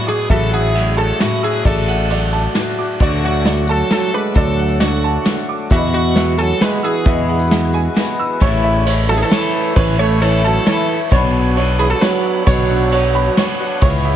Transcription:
Already playing: A2 D3 F#3 A3 B3 F#4 D5 B5
0.07 F#4 G#4 D6
0.29 A1 A2 E3 F#3 A3 C#4 E4 F#4 A4 E5, kick, ride
0.52 G#4 F#5
0.74 E3 F#3 A3 C#4 F#4 E5, ride
0.97 A3 C#4 F#4 A4 A5
1.19 A2 E3 A3 C#4 F#4, snare, ride
1.41 A3 C#4 F#4 G#4 E6
1.64 A1 A2 D3 A3 D4 F#4 A4 D5, kick, ride
1.88 F#5, ride
2.09 D3 F#3 A3 D4 F#4 D5, ride
2.33 A5
2.54 A2 D3 A3 D4 F#4, snare, ride
2.79 F#4 D6
3.00 D2 D3 F#3 A3 D4 F#4 D5, kick, crash, tambourine
3.24 D3 F#4 F#5
3.34 tambourine
3.44 D3 A3 D4 F#4 D5, snare, closed hi-hat
3.57 tambourine
3.67 F#3 A3 D4 F#4 A4 A5, tambourine
3.89 D3 F#3 A3 D4 F#4 A4, snare, closed hi-hat
4.01 tambourine
4.12 G#3 A3 D4 F#4 B4 D6
4.34 D2 D3 F#3 A3 D4 F#4 A4 D5, kick, closed hi-hat, tambourine
4.59 F#5
4.68 tambourine
4.79 D3 A3 D4 F#4 D5, snare, closed hi-hat
4.91 tambourine
5.02 A5, tambourine
5.24 D3 A3 D4 F#4, snare, closed hi-hat
5.36 tambourine
5.49 D6
5.70 E2 B2 E3 G#3 B3 F#4 E5, kick, closed hi-hat, tambourine
5.94 B2 F#4 F#5
6.04 tambourine
6.14 E3 G#3 B3 F#4 E5, snare, closed hi-hat
6.27 tambourine
6.38 E3 F#3 G#3 B3 F#4 A4 G#5, tambourine
6.61 E3 G#3 B3 F#4 B4, snare, closed hi-hat
6.72 tambourine
6.83 E3 G#4 E6
7.05 E2 B2 E3 G#3 B3 F#4 E5, kick, closed hi-hat, tambourine
7.17 tambourine
7.29 F#5
7.40 tambourine
7.50 E3 G#3 B3 F#4 E5, snare, closed hi-hat
7.73 G#5, tambourine
7.94 E3 G#3 B3 F#4, snare, closed hi-hat
8.07 tambourine
8.19 E6, tambourine
8.40 A1 A2 E3 A3 C#4 E4 C#5, kick, ride
8.64 E5
8.86 A3 C#4 E4 C#5, ride
9.07 F#3 A3 C#4 E4 A4 A5
9.16 E3 G#4
9.22 E3 A4
9.31 E3 A3 C#4 E4 C#5, snare, ride
9.76 A1 A2 E3 A3 C#4 E4 B4 C#5, kick, ride
9.99 A3 C#5 E5
10.20 E3 A3 C#4 E4 A4 C#5, ride
10.43 F#3 A3 C#4 E4 A4 A5
10.66 E3 A3 C#4 E4 A4 C#5, snare, ride
10.88 A3 C#4 E4
11.11 B1 B2 F#3 B3 D4 F#4 C#5, kick, ride
11.56 B3 D4 F#4 C#5, ride
11.79 E3 G#4 B5
11.90 F#3 A4
12.01 F#3 B3 D4 F#4 B4 C#5, snare, ride
12.46 B1 B2 F#3 B3 D4 F#4 C#5, kick, ride
12.70 D4
12.91 B3 D4 F#4 C#5, ride
13.14 B3 D4 F#4 C#5 B5
13.37 B3 D4 F#4 C#5, snare, ride
13.59 B3 D4 F#4 C#5
13.81 C#2 C#3 E3 G#3 B3 C#4 E4 G#4 C#5, kick, ride, tambourine
14.05 E5

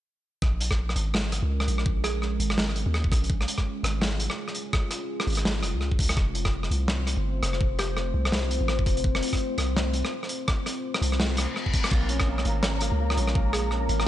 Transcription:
0.42 A#1 G#3 C#4 F4 A#4, kick, cross-stick
0.61 closed hi-hat
0.71 kick, cross-stick
0.89 cross-stick
0.96 G#1, closed hi-hat
1.14 cross-stick, snare
1.32 cross-stick, closed hi-hat
1.43 C#2
1.60 cross-stick
1.68 A#1, closed hi-hat
1.78 cross-stick
1.86 kick
2.04 G#4, cross-stick, closed hi-hat
2.22 cross-stick
2.40 G#1, closed hi-hat
2.50 cross-stick
2.58 snare
2.69 cross-stick
2.76 closed hi-hat
2.86 D#2
2.94 cross-stick
3.04 kick
3.12 A#1, kick, cross-stick, closed hi-hat
3.24 closed hi-hat
3.29 G#4, kick
3.41 cross-stick
3.48 closed hi-hat
3.58 kick, cross-stick
3.83 G#1, cross-stick, closed hi-hat
4.01 cross-stick, snare
4.20 closed hi-hat
4.30 cross-stick
4.48 cross-stick
4.55 closed hi-hat
4.73 kick, cross-stick
4.91 cross-stick, closed hi-hat
5.20 cross-stick
5.27 G#1, closed hi-hat
5.30 closed hi-hat
5.33 closed hi-hat
5.35 cross-stick, closed hi-hat
5.45 snare
5.63 F1, cross-stick, closed hi-hat
5.74 C#2
5.81 cross-stick
5.92 kick
5.99 kick, closed hi-hat
6.03 closed hi-hat
6.05 closed hi-hat
6.08 cross-stick, closed hi-hat
6.10 closed hi-hat
6.12 closed hi-hat
6.14 closed hi-hat
6.16 F1 A3 C4 C5, kick, cross-stick, closed hi-hat
6.35 closed hi-hat
6.45 kick, cross-stick
6.63 cross-stick
6.71 C2, closed hi-hat
6.88 cross-stick, snare
7.07 cross-stick, closed hi-hat
7.17 G1
7.43 F1, cross-stick, closed hi-hat
7.53 cross-stick
7.61 kick
7.79 G4, cross-stick, closed hi-hat
7.97 cross-stick
8.14 C2
8.25 cross-stick
8.32 snare
8.43 cross-stick
8.51 closed hi-hat
8.61 A1
8.68 cross-stick
8.79 kick
8.86 F1, kick, closed hi-hat
8.97 closed hi-hat
9.04 kick
9.15 cross-stick
9.22 closed hi-hat
9.28 closed hi-hat
9.33 kick, cross-stick, closed hi-hat
9.37 closed hi-hat
9.58 C2, cross-stick, closed hi-hat
9.77 cross-stick, snare
9.93 closed hi-hat
10.05 cross-stick
10.23 cross-stick
10.29 closed hi-hat
10.48 kick, cross-stick
10.66 cross-stick, closed hi-hat
10.94 cross-stick
11.02 C2, closed hi-hat
11.12 cross-stick
11.20 snare, reverse cymbal
11.37 cross-stick, closed hi-hat
11.56 cross-stick
11.66 kick
11.73 kick, closed hi-hat
11.84 cross-stick, closed hi-hat
11.91 A#1 G#3 A#3 C#4 F4 A#4 A#5, kick, cross-stick, crash
12.09 C#4, closed hi-hat
12.20 kick, cross-stick
12.27 A#3
12.38 cross-stick
12.45 G#1 A#3, closed hi-hat
12.63 C#4, cross-stick, snare
12.81 A#3, cross-stick, closed hi-hat
12.92 C#2
13.00 A#3
13.10 cross-stick
13.17 A#1 C#4, closed hi-hat
13.28 cross-stick
13.35 A#3, kick
13.53 A#3 G#4, cross-stick, closed hi-hat
13.71 C#4, cross-stick
13.89 G#1 A#3, closed hi-hat
14.00 cross-stick

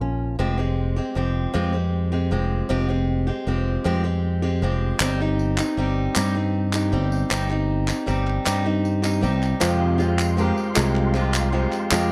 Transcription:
Already playing: A#1 A#2 F3 F4 A#4
0.01 C#4
0.39 F1 F3 G#3 C4 G4
0.57 G#3 C4 G4
0.96 G#3 C4 G4
1.15 F1 F3 G#3 C4 G4
1.54 F2 F3 G#3 C4 G4
1.73 G#3 C4 G4
2.12 G#3 C4 G4
2.31 F1 F3 G#3 C4 G4
2.69 F1 F3 G#3 C4 G4
2.88 G#3 C4 G4
3.27 G#3 C4 G4
3.47 F1 F3 G#3 C4 G4
3.84 F2 F3 G#3 C4 G4
4.04 G#3 C4 G4
4.42 G#3 C4 G4
4.62 F1 F3 G#3 C4 G4
5.00 G1 G3 C4 D#4 G4, clap, tambourine
5.20 C4 D#4 G4
5.39 tambourine
5.58 C4 D#4 G4, clap, tambourine
5.77 G1 G3 C4 D#4 G4
6.16 G2 G3 C4 D#4 G4, clap, tambourine
6.35 C4 D#4 G4
6.73 C4 D#4 G4, clap, tambourine
6.92 G1 G3 C4 D#4 G4
7.12 tambourine
7.30 G1 G3 C4 D#4 G4, clap, tambourine
7.50 C4 D#4 G4, clap
7.88 C4 D#4 G4, clap, tambourine
8.06 G1 G3 C4 D#4 G4, clap, tambourine
8.27 clap
8.45 G2 G3 C4 D#4 G4, clap, tambourine
8.64 C4 D#4 G4
8.85 tambourine
9.02 C4 D#4 G4, clap, tambourine
9.21 C2 G3 C4 D#4 G4, tambourine
9.42 clap, tambourine
9.60 F1 F2 C3 F3 G#3 C4 F4 G4 C5 F5 G5 C6, clap, tambourine
9.98 F3 G#3 C4 F4 G4 C5, tambourine
10.19 clap, tambourine
10.37 F3 G#3 C4 F4 G4 A#4, tambourine
10.57 tambourine
10.75 C2 F2 C3 F3 G#3 C4 F4 G4 A#4, clap, tambourine
10.95 clap
11.14 F3 G#3 C4 F4 G4 C5, clap, tambourine
11.34 clap, tambourine
11.52 F3 G#3 C4 F4 G4 C5
11.72 clap, tambourine
11.91 F1 F2 C3 F3 G#3 C4 F4 G4 D#5, clap, tambourine

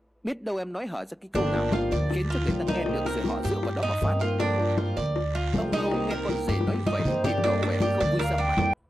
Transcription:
1.34 G1 D3 F3 A#3 D4 G4, high bongo, high conga, long guiro
1.54 F3 A#3 D4 G4, high bongo, high conga
1.72 F3 A#3 D4 F4 G4, high bongo, high conga, short guiro
1.91 D2 D5, high bongo, high conga, short guiro
2.10 muted nylon-string guitar stroke, high bongo, high conga, long guiro
2.30 F4, high conga
2.48 C2 F3 A#3 D4 G4, high bongo, low bongo, high conga, short guiro
2.67 F3 A#3 D4 D#4 G4, high bongo, high conga, short guiro
2.86 C3 D#3 A#3 C4 G4, high bongo, high conga, long guiro
3.05 D#3 A#3 C4 G4 A#4, high bongo, high conga
3.24 D#3 A#3 C4 G4, high bongo, high conga, short guiro
3.43 G2 G4, high bongo, high conga, short guiro
3.63 muted nylon-string guitar stroke, high bongo, high conga, long guiro
3.82 D#4, high conga
4.01 G2 D#3 A#3 C4 G4, high bongo, low bongo, high conga, short guiro
4.19 D#3 A#3 C4 F4 G4, high bongo, short guiro
4.38 D3 F3 A#3 D4 G4, high bongo, high conga, long guiro
4.58 F3 A#3 D4 G4, high bongo, high conga
4.77 F3 A#3 D4 F4 G4, high bongo, high conga, short guiro
4.96 D2 D5, high bongo, high conga, short guiro
5.16 muted nylon-string guitar stroke, high bongo, high conga, long guiro
5.35 F4, high conga
5.53 C2 F3 A#3 D4 G4, high bongo, low bongo, high conga, short guiro
5.72 F3 A#3 D4 D#4 G4, high bongo, high conga, short guiro
5.92 C3 D#3 A#3 C4 G4, high bongo, high conga, long guiro
6.10 D#3 A#3 C4 G4 A#4, high bongo, high conga
6.29 D#3 A#3 C4 G4, high bongo, high conga, short guiro
6.48 G2 G4, high bongo, high conga, short guiro
6.61 high bongo
6.67 muted nylon-string guitar stroke, high conga, long guiro
6.74 high bongo
6.87 D#4, high bongo, high conga
6.99 low bongo
7.05 G2 D#3 A#3 C4 G4 C5, low conga, short guiro
7.12 low bongo
7.24 D#3 A#3 C4 G4 D5, low bongo, low conga, short guiro
7.38 low bongo
7.43 D3 G3 A#3 D4 G4, high bongo, high conga, high timbale, long guiro
7.57 D#5
7.62 G3 A#3 D4 G4 D5, high bongo, high conga, high timbale
7.80 G3 A#3 D4 G4, high bongo, high conga, short guiro
8.00 D2 D5, high bongo, high conga, high timbale, short guiro
8.19 A#4 F5, muted nylon-string guitar stroke, high bongo, high conga, high timbale, long guiro
8.38 D4 G5, high conga
8.57 F2 G3 A#3 D4 G4, high bongo, low bongo, high conga, high timbale, low timbale, short guiro

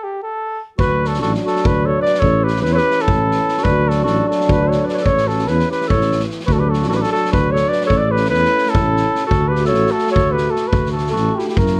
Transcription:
0.04 G4
0.23 A4
0.78 D2 F#3 D4 F#4 B4, kick
1.02 F#4, snare
1.07 A4
1.14 snare
1.22 A1 F#4 A4, snare
1.34 snare
1.45 F#4 A4, snare
1.56 snare
1.62 D2 F#4, kick
1.67 B4
1.85 A4 C#5
2.00 B4 D5
2.05 snare
2.14 snare
2.19 A1 E3 C#4 A4 C#5, kick
2.44 G4 B4, snare
2.56 snare
2.62 E2 E4 B4, snare
2.73 A4 B4 C#5
2.77 G4, snare
2.91 snare
2.99 A4, snare
3.03 E4
3.08 A1, kick
3.31 snare
3.48 snare
3.57 F#4, snare
3.63 D2 F#3 D4 B4, kick
3.86 F#4 A4
3.90 snare
4.04 F#4 A4, snare
4.08 A1
4.27 F#4 A4, snare
4.40 snare
4.46 D2 F#4, kick
4.51 B4
4.63 A4 B4
4.68 C#5 D5, snare
4.83 B4 D5
4.88 A4 B4, snare
4.93 C#5 D5, snare
5.01 C#4 A4 C#5
5.05 A1 E3, kick
5.17 snare
5.25 F#4 A4
5.29 snare
5.38 snare
5.45 E4 B4, snare
5.50 E2
5.59 snare
5.70 G4 B4, snare
5.81 snare
5.87 A4 C#5, kick
5.92 A1
6.01 snare
6.12 snare
6.20 snare
6.30 snare
6.40 snare
6.46 D2 F#3 D4 F#4 B4, kick
6.53 F#4 A4
6.59 G4 B4
6.70 F#4 A4, snare
6.82 snare
6.89 A1 F#4 A4, snare
6.94 G4 B4
7.01 F#4 A4, snare
7.12 F#4 A4, snare
7.25 snare
7.31 D2 F#4 B4, kick
7.52 A4 C#5, snare
7.69 B4 D5, snare
7.81 snare
7.86 A3 A4 C#5
7.90 A1 C#4, kick
7.97 A4 B4 D5
8.10 G4 B4
8.16 snare
8.25 snare
8.29 E4 B4
8.33 E2, snare
8.45 snare
8.57 snare
8.66 E4 A4, snare
8.75 A1, kick
8.96 snare
9.15 snare
9.26 A3 F#4 A4
9.31 D2, kick
9.48 G4 B4
9.55 snare
9.65 A4 C#5, snare
9.74 A1, snare
9.86 snare
9.91 F#4 A4
9.98 snare
10.07 snare
10.11 A4 C#5
10.16 D2, kick
10.32 G4 B4
10.37 snare
10.51 F#4 A4
10.56 snare
10.68 A3 F#4 B4
10.72 D2 F#4, kick
10.86 snare
10.92 A4
10.96 F#4, snare
11.07 snare
11.11 F#4 A4
11.16 A1, snare
11.36 E4 G4, snare
11.44 D4 E4 G4
11.48 snare
11.57 F#2 A#3 E4 F#4 A#4, kick
11.66 snare

